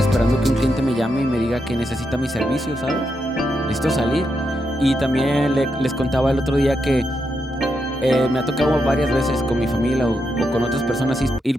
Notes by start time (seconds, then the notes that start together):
Already playing: G1 C3 G3 A3 C4 E4 D5 E6
0.00 C5
0.12 kick, shaker
0.27 A1, shaker
0.45 shaker
0.62 shaker
0.77 D2 D3 F3 C4 E5 G5 G6
2.39 A3 D4 E4 F4 C5
2.88 A3 D4 E4 F4 E5
3.36 D2 A3 D4 E4 F4 D5
3.84 A3 D4 E4
3.88 F4 C5
5.14 A3 D4 E4
5.18 F4 C5
5.99 C2 A#3 F4
7.61 A#3 D4 F4 G4 C5
8.10 A#3 D4 F4 G4 E5
8.59 C2 A#3 D4 F4 G4 D5
9.07 A#3 D4 F4
9.11 G4 C5
10.37 A#3 D4 F4
10.41 G4 D5
11.21 G1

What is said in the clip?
esperando que un cliente me llame y me diga que necesita mi servicio, ¿sabes? Necesito salir. Y también le- les contaba el otro día que eh, me ha tocado varias veces con mi familia o, con otras personas ir,